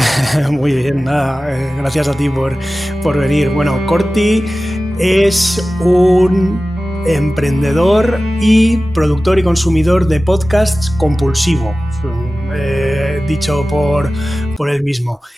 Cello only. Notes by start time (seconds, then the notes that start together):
0.66 F3
1.26 E3
2.47 G3
4.30 A3
4.91 F3
6.77 G3
7.38 A3
10.42 F3
11.04 E3
12.23 G3
14.05 A3